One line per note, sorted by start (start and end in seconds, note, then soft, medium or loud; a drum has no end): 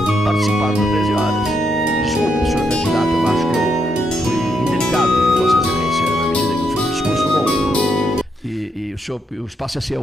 0.00 0.10 D#6 loud
0.06 2.82 G#2 medium
0.06 1.42 G#2 loud
0.06 0.47 D#4 medium
0.06 0.27 C#6 loud
0.26 0.44 C#6 loud
0.26 0.31 D#6 medium
0.43 0.48 B5 medium
0.43 0.77 C#6 loud
0.48 0.75 B3 medium
0.48 2.57 D#4 medium
0.75 2.82 G#3 medium
0.75 1.16 D#4 medium
0.75 1.48 B5 medium
1.18 1.88 B3 medium
1.18 1.45 F#4 medium
1.45 2.86 D#2 medium
1.45 2.82 D#3 medium
1.45 1.86 D#4 medium
1.45 2.18 A#5 medium
1.87 2.85 B3 soft
1.87 2.14 C#4 medium
2.15 2.56 B3 medium
2.15 2.82 G#4 medium
2.15 2.86 G#5 medium
2.57 2.71 C#4 medium
2.57 2.84 G#4 medium
2.71 2.85 D#4 soft
2.84 4.21 E2 loud
2.84 5.62 E3 medium
2.84 3.54 B3 medium
2.84 3.26 E4 medium
2.84 3.96 E4 medium
2.84 3.25 F#4 medium
2.84 3.55 B5 loud
2.84 2.88 C#6 loud
3.26 3.53 C#4 medium
3.26 4.93 F#4 medium
3.53 6.34 B3 medium
3.53 3.95 D#4 medium
3.53 4.02 A#5 medium
3.96 4.11 C#4 medium
3.96 4.24 F#4 medium
4.11 4.66 E4 soft
4.24 5.65 B1 loud
4.24 5.64 B2 medium
4.24 4.66 D#4 medium
4.24 4.91 B5 medium
4.66 4.80 C#4 medium
4.66 4.93 C#4 medium
4.80 5.64 E4 soft
4.93 5.35 B3 medium
4.93 5.35 F#4 medium
4.93 5.60 D#6 medium
5.36 5.64 F#4 medium
5.36 5.63 G4 medium
5.63 6.87 E2 loud
5.63 7.04 E3 medium
5.63 6.05 E4 medium
5.63 6.30 C#6 loud
5.63 tambourine medium
6.06 6.34 C#4 medium
6.06 7.74 G#4 medium
6.23 tambourine soft
6.35 8.21 C#4 medium
6.35 6.76 E4 medium
6.35 6.78 B5 medium
6.35 tambourine loud
6.57 tambourine soft
6.76 7.46 E4 medium
6.76 7.04 F#4 medium
6.76 7.48 D#6 loud
6.76 tambourine medium
7.04 8.21 G#1 loud
7.04 8.21 E3 medium
7.04 7.46 D#4 medium
7.27 tambourine soft
7.46 7.74 C#4 medium
7.46 8.21 E4 medium
7.46 7.75 C#6 medium
7.46 tambourine medium
7.74 8.16 B3 medium
7.74 8.17 G#4 medium
7.74 8.16 B5 medium
7.74 tambourine loud
7.97 tambourine soft
8.16 8.21 G#4 medium
8.16 8.21 B5 medium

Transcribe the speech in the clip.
participar do 13 horas. Desculpe, senhor candidato, eu acho que eu fui indelicado com Vossa Excelência, na medida que eu fiz um discurso longo. E, e o, senhor, o espaço é seu.